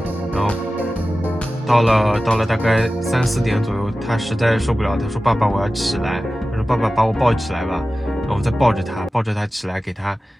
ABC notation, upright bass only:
X:1
M:4/4
L:1/8
Q:"Swing" 1/4=132
K:Bbm
V:1 name="Upright bass" clef=bass
F,, E,, F,,2 F,,2 C,2 | B,,, E,, F,,2 F,,2 A,,, =A,,, | B,,,2 F,,2 D,,2 _C,, =A,,, | B,,,2 D,,2 C,, B,,, A,,, =D,, |
E,,2 C,,2 D,,2 F,,2 |]